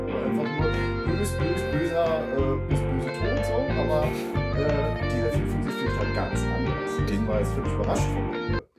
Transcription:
Already playing: fingered electric bass G1, reed electric piano C4 F4 A#4 C5
0.08 clean electric guitar G3 A#3 F4 G4 C5, cajon slap
0.26 clean electric guitar A#3 G4, cajon slap
0.40 clean electric guitar F4 G4 C5, cajon slap
0.46 electric slide guitar A4
0.59 fingered electric bass G1, clean electric guitar A#3 F4, electric slide guitar A#4
0.73 clean electric guitar A#3 F4 G4 C5, cajon slap
1.05 fingered electric bass F1, clean electric guitar A#3 F4 G4 C5, electric slide guitar C5, cajon bass
1.38 clean electric guitar G3 A#3 F4 G4 C5, electric slide guitar C5, cajon bass
1.71 clean electric guitar D4 F4 G4 A#4 C5, cajon bass
2.04 fingered electric bass A1, clean electric guitar A#3 F4 G4 C5, cajon slap
2.37 fingered electric bass F#1, clean electric guitar D#4 F4 G4 C5, cajon bass
2.69 fingered electric bass G1, clean electric guitar G2 D3 F3 A#3 F4 A4, reed electric piano D3 F4 A4, cajon bass
2.74 reed electric piano C5
2.89 clean electric guitar A#3 G4, cajon slap
3.02 clean electric guitar F3 A#3 F4 A4, cajon slap
3.09 electric slide guitar C5
3.20 fingered electric bass G1, clean electric guitar A3 F4
3.25 electric slide guitar D5
3.35 clean electric guitar F3 A#3 F4 A4, cajon slap
3.68 fingered electric bass A1, clean electric guitar F3 A#3 F4 G4 A4, electric slide guitar C5, cajon slap
4.01 clean electric guitar G2 D3 F3 A#3 F4 G4 A4, cajon bass
4.33 fingered electric bass G1, clean electric guitar F3 A#3 C4 F4 A4, electric slide guitar D5, cajon bass
4.54 electric slide guitar D#5, cajon bass
4.67 fingered electric bass A1, clean electric guitar F3 A#3 F4, cajon slap
4.71 clean electric guitar A4
4.96 clean electric guitar A4 A#4, electric slide guitar D#5
5.00 fingered electric bass F#1, clean electric guitar F3 A#3 D4 F4, electric slide guitar D5, cajon slap
5.31 fingered electric bass G1, clean electric guitar G2 D#3 G3 A#3 D4 A#4, reed electric piano D4 F4 G4, cajon bass
5.36 reed electric piano A#3
5.51 clean electric guitar A#3 G4
5.66 clean electric guitar G3 A#3 D4 A#4, electric slide guitar A#4, cajon slap
5.85 fingered electric bass G1, clean electric guitar A3 F4, electric slide guitar C5
5.99 clean electric guitar G3 A#3 D4 A#4, electric slide guitar C5, cajon slap
6.31 fingered electric bass A#1, clean electric guitar G3 A#3 D4 G4 A#4
6.35 electric slide guitar A#4
6.64 clean electric guitar G2 D#3 G3 A#3 D4 G4 A#4, electric slide guitar G4, cajon bass
6.97 fingered electric bass G1, clean electric guitar G3 A#3 D4 A#4, cajon bass
7.30 fingered electric bass A1, clean electric guitar G3 A#3 D4 A#4, cajon slap
7.64 fingered electric bass F#1, clean electric guitar G3 A#3 D4 D#4 A#4 C5, cajon slap
7.84 cajon slap
7.95 fingered electric bass G1, clean electric guitar G2 D3 F3 A#3 D4, reed electric piano D4 F4 A5, cajon bass
7.99 reed electric piano A#3, clean electric guitar A#4
8.16 clean electric guitar A#3 G4, cajon slap
8.29 clean electric guitar F3 A#3 D4 A#4, cajon slap
8.35 electric slide guitar A#4
8.49 fingered electric bass G1, clean electric guitar A3 F4
8.53 electric slide guitar C5

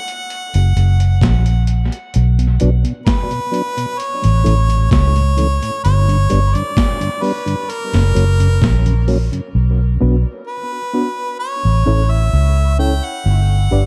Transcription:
Already playing: harmonica F#5
0.08 closed hi-hat
0.30 closed hi-hat
0.54 fingered electric bass F#1, closed hi-hat
0.76 fingered electric bass F#1, closed hi-hat
1.00 closed hi-hat
1.21 fingered electric bass A#1, kick, snare, closed hi-hat
1.46 closed hi-hat
1.67 closed hi-hat
1.92 closed hi-hat
2.14 fingered electric bass B1, closed hi-hat
2.39 tonewheel organ B2, closed hi-hat
2.60 fingered electric bass B1, tonewheel organ F#3 B3 D4, closed hi-hat
2.84 tonewheel organ B2, closed hi-hat
3.06 harmonica B4, kick, snare, closed hi-hat
3.31 tonewheel organ B2, closed hi-hat
3.51 tonewheel organ F#3 B3 D4, closed hi-hat
3.77 tonewheel organ B2, closed hi-hat
3.98 harmonica C#5, closed hi-hat
4.22 fingered electric bass A1, tonewheel organ A2, closed hi-hat
4.44 fingered electric bass A1, tonewheel organ E3 A3 C#4, closed hi-hat
4.69 tonewheel organ A2, closed hi-hat
4.91 fingered electric bass C#2, harmonica C#5, kick, snare, closed hi-hat
5.15 tonewheel organ A2, closed hi-hat
5.37 tonewheel organ E3 A3 C#4, closed hi-hat
5.62 tonewheel organ A2, closed hi-hat
5.84 fingered electric bass G1, harmonica C#5, closed hi-hat
6.08 tonewheel organ G2 D3, closed hi-hat
6.30 fingered electric bass G1, tonewheel organ G3 B3 D4, closed hi-hat
6.55 tonewheel organ G2 D3, harmonica D5, closed hi-hat
6.77 kick, snare, closed hi-hat
7.01 tonewheel organ G2 D3, closed hi-hat
7.22 tonewheel organ G3 B3 D4, harmonica B4, open hi-hat
7.46 tonewheel organ G2 D3, closed hi-hat
7.70 harmonica A#4, closed hi-hat
7.93 fingered electric bass F#1, tonewheel organ F#2 C#3, snare, closed hi-hat
8.14 fingered electric bass F#1, tonewheel organ F#3 A#3 C#4, closed hi-hat
8.40 tonewheel organ F#2 C#3, closed hi-hat
8.62 fingered electric bass A#1, kick, snare, closed hi-hat
8.86 tonewheel organ F#2 C#3, closed hi-hat
9.08 tonewheel organ F#3 A#3 C#4, open hi-hat
9.32 tonewheel organ F#2 C#3, closed hi-hat
9.55 fingered electric bass B1
10.01 fingered electric bass B1, reed electric piano B3 D4 F#4 B4
10.48 harmonica B4
10.72 reed electric piano F#4 B4
10.94 reed electric piano B3 D4 F#4 B4
11.40 harmonica C#5
11.65 fingered electric bass A1
11.86 fingered electric bass A1, reed electric piano C#4 E4 A4 C#5
12.11 harmonica E5
12.33 fingered electric bass C#2
12.79 reed electric piano C#4 E4 A4 C#5, harmonica G5
13.04 harmonica F#5
13.26 fingered electric bass G1
13.71 fingered electric bass G1, reed electric piano D4 G4 B4 D5

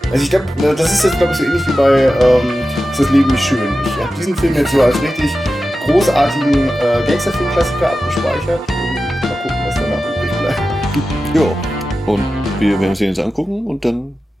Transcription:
0.01 picked electric bass B1, tonewheel organ F4 A4 B4, kick, open hi-hat
0.29 tonewheel organ F4 A4 B4, open hi-hat
0.45 picked electric bass F1
0.56 tonewheel organ F4 A4 B4, snare, open hi-hat
0.83 picked electric bass B1, tonewheel organ F4 A4 B4, lead electric guitar G5, kick, open hi-hat
1.00 lead electric guitar F5
1.11 picked electric bass D2, tonewheel organ F4 A4 B4, kick, open hi-hat
1.38 tonewheel organ F4 A4 B4, open hi-hat
1.53 picked electric bass F1
1.66 tonewheel organ F4 A4 B4, snare, open hi-hat
1.77 lead electric guitar D#5
1.94 picked electric bass C2, tonewheel organ F4 A4 B4, snare
2.08 lead electric guitar D5, floor tom
2.20 picked electric bass D2, tonewheel organ E4 F#4 C5, kick, crash
2.24 lead electric guitar D5
2.48 tonewheel organ E4 F#4 C5, lead electric guitar D5, open hi-hat
2.62 picked electric bass D2
2.73 tonewheel organ E4 F#4 C5, open hi-hat
2.77 snare
3.00 picked electric bass F#2, tonewheel organ E4 F#4 C5, kick, open hi-hat
3.28 picked electric bass F#2, tonewheel organ E4 F#4 C5, kick, open hi-hat
3.56 tonewheel organ E4 F#4 C5, open hi-hat
3.70 picked electric bass C2
3.83 tonewheel organ E4 F#4 C5, snare, open hi-hat
4.10 picked electric bass G2, tonewheel organ E4 F#4 C5, open hi-hat
4.37 picked electric bass C2, tonewheel organ D4 E4 A#4, kick, open hi-hat
4.64 tonewheel organ D4 E4 A#4, lead electric guitar A#5, open hi-hat
4.79 picked electric bass A#1, lead electric guitar D5
4.90 tonewheel organ D4 E4 A#4, lead electric guitar C5, open hi-hat
4.94 snare
5.08 lead electric guitar D5
5.17 picked electric bass E2, tonewheel organ D4 E4 A#4, lead electric guitar A#5, kick, open hi-hat
5.35 lead electric guitar D5
5.44 picked electric bass G2, tonewheel organ D4 E4 A#4, lead electric guitar C5, kick, open hi-hat
5.62 lead electric guitar D5
5.71 tonewheel organ D4 E4 A#4, lead electric guitar A#5, open hi-hat
5.86 picked electric bass A#1, lead electric guitar D5
5.99 tonewheel organ D4 E4 A#4, lead electric guitar C5, snare, open hi-hat
6.16 lead electric guitar D5
6.25 picked electric bass C3, tonewheel organ D4 E4 A#4, lead electric guitar A#5, open hi-hat
6.42 lead electric guitar D5
6.52 picked electric bass G1, tonewheel organ B3 F4 A4, lead electric guitar D5, kick, open hi-hat
6.69 lead electric guitar D5
6.79 tonewheel organ B3 F4 A4, lead electric guitar D5, open hi-hat
6.94 picked electric bass G1
7.06 tonewheel organ B3 F4 A4, snare, open hi-hat
7.33 picked electric bass B1, tonewheel organ B3 F4 A4, kick, open hi-hat
7.49 snare
7.60 picked electric bass B1, tonewheel organ B3 F4 A4, kick, open hi-hat
7.87 tonewheel organ B3 F4 A4, open hi-hat
8.01 picked electric bass F1
8.14 tonewheel organ B3 F4 A4, snare, open hi-hat
8.41 picked electric bass G1, tonewheel organ B3 F4 A4, open hi-hat
8.68 picked electric bass B1, tonewheel organ B3 F4 A4, lead electric guitar A#5, kick, open hi-hat
8.94 tonewheel organ B3 F4 A4, lead electric guitar G5, open hi-hat
9.08 picked electric bass F1, lead electric guitar G5
9.21 tonewheel organ B3 F4 A4, lead electric guitar F5, snare, open hi-hat
9.48 picked electric bass B1, tonewheel organ B3 F4 A4, lead electric guitar F5, kick, open hi-hat
9.75 picked electric bass D2, tonewheel organ B3 F4 A4, lead electric guitar D5, kick, open hi-hat
10.02 tonewheel organ B3 F4 A4, open hi-hat
10.16 picked electric bass F1
10.30 picked electric bass A1, tonewheel organ B3 F4 A4, snare
10.57 picked electric bass G1, tonewheel organ B3 F4 A4, lead electric guitar G4, mid tom
10.70 floor tom
10.83 picked electric bass G1, overdriven electric guitar G2, tonewheel organ B3 F4 A4, kick, crash
11.10 picked electric bass D2, overdriven electric guitar D3, tonewheel organ B3 F4 A4, kick, open hi-hat
11.37 picked electric bass F2, overdriven electric guitar F3, tonewheel organ B3 F4 A4, snare, open hi-hat
11.63 picked electric bass D2, overdriven electric guitar D3, tonewheel organ B3 F4 A4, kick, open hi-hat
11.90 picked electric bass G1, overdriven electric guitar G2, tonewheel organ B3 F4 A4, kick, open hi-hat
12.17 picked electric bass C2, overdriven electric guitar C3, tonewheel organ B3 F4 A4, open hi-hat
12.44 picked electric bass G1, overdriven electric guitar G2, tonewheel organ B3 F4 A4, snare, open hi-hat
12.71 tonewheel organ B3 F4 A4, open hi-hat

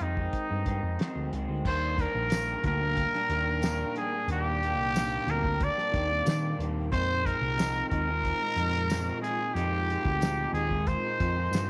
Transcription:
0.00 picked electric bass F2, clean electric guitar C3 D#3 G#3 C4, trumpet D#4, closed hi-hat
0.16 clean electric guitar D#3 G#3 C4, kick
0.33 kick, closed hi-hat
0.49 picked electric bass G2, clean electric guitar D#3 G#3 C4
0.65 picked electric bass G2, clean electric guitar C3 D#3 G#3 C4, kick, closed hi-hat
0.83 picked electric bass F2
0.99 clean electric guitar F2 C3 D#3 G#3 C4, snare, closed hi-hat
1.16 picked electric bass D2
1.32 picked electric bass C#2, clean electric guitar C3 D#3 G#3 C4, closed hi-hat
1.48 picked electric bass D2, clean electric guitar D#3 G#3 C4
1.65 picked electric bass D#2, ambient pad A#2 A#3 D4 G5, clean electric guitar D#3 G3 A#3 D4, trumpet C5, kick, crash
1.96 clean electric guitar D#3 G3 A#3 D4, kick, closed hi-hat
2.01 trumpet A#4
2.15 picked electric bass A#1
2.30 clean electric guitar D#3 G3 A#3 D4, snare, closed hi-hat, tambourine
2.63 picked electric bass D2, clean electric guitar D#3 G3 A#3 D4, trumpet A#4, kick, closed hi-hat
2.80 clean electric guitar G3 A#3 D4
2.97 kick, closed hi-hat
3.14 clean electric guitar G3 A#3 D4, snare
3.29 picked electric bass D#2, clean electric guitar D#3 G3 A#3 D4, closed hi-hat
3.47 clean electric guitar G3 A#3 D4
3.62 clean electric guitar D#3 G3 A#3 D4, snare, closed hi-hat, tambourine
3.96 clean electric guitar D#3 G3 A#3 D4, trumpet G#4, closed hi-hat
4.12 clean electric guitar G3 A#3 D4
4.28 picked electric bass D#2, clean electric guitar D#3 G3 A#3 D4, ambient pad C4, trumpet G4, closed hi-hat
4.62 clean electric guitar D#3 G3 A#3 D4, closed hi-hat
4.78 picked electric bass C2
4.95 clean electric guitar D#3 G3 A#3 D4, snare, closed hi-hat, tambourine
5.26 picked electric bass D2, clean electric guitar D#3 G3 A#3 D4, closed hi-hat
5.30 trumpet A#4
5.42 clean electric guitar G3 A#3 D4, kick
5.61 trumpet D5, kick, closed hi-hat
5.75 clean electric guitar G3 A#3 D4, snare
5.90 picked electric bass D#2, clean electric guitar D#3 G3 A#3 D4, kick, closed hi-hat
6.08 clean electric guitar G3 A#3 D4
6.24 clean electric guitar D#3 G3 A#3 D4, picked electric bass D#3, snare, closed hi-hat, tambourine
6.57 picked electric bass D#2, clean electric guitar D#3 G3 A#3 D4, closed hi-hat
6.91 clean electric guitar F2 C3 D#3 G#3 D#4, picked electric bass F2, ambient pad G#3 C4 F4, trumpet C5, kick, closed hi-hat
7.23 clean electric guitar C3 D#3 G#3 D#4, trumpet A#4, kick, closed hi-hat
7.41 picked electric bass C2
7.56 clean electric guitar F2 C3 D#3 G#3 D#4, snare, closed hi-hat, tambourine
7.89 picked electric bass D#2, clean electric guitar C3 D#3 G#3 D#4, trumpet A#4, kick, closed hi-hat
8.07 clean electric guitar D#3 G#3 D#4
8.24 kick, closed hi-hat
8.40 clean electric guitar D#3 G#3 D#4
8.56 picked electric bass F2, clean electric guitar C3 D#3 G#3 D#4, closed hi-hat
8.73 clean electric guitar D#3 G#3 D#4
8.90 clean electric guitar F2 C3 D#3 G#3 D#4, snare, closed hi-hat, tambourine
9.22 clean electric guitar C3 D#3 G#3 D#4, trumpet G#4, closed hi-hat
9.54 picked electric bass F2, clean electric guitar F2 C3 D#3 G#3 D#4, ambient pad C4, trumpet G4, closed hi-hat
9.88 clean electric guitar C3 D#3 G#3 D#4, closed hi-hat
10.05 picked electric bass D2, kick
10.21 clean electric guitar F2 C3 G#3 D#4, snare, closed hi-hat, tambourine
10.53 picked electric bass D#2, clean electric guitar C3 D#3 G#3 D#4, trumpet G#4, closed hi-hat
10.70 clean electric guitar D#3 G#3 D#4, kick
10.87 trumpet C5, kick, closed hi-hat
11.03 clean electric guitar D#3 G#3 D#4
11.20 picked electric bass F2, clean electric guitar C3 D#3 G#3 D#4, kick, closed hi-hat
11.37 clean electric guitar D#3 G#3 D#4
11.51 clean electric guitar F2 C3 D#3 G#3 D#4, picked electric bass G2, snare, closed hi-hat, tambourine

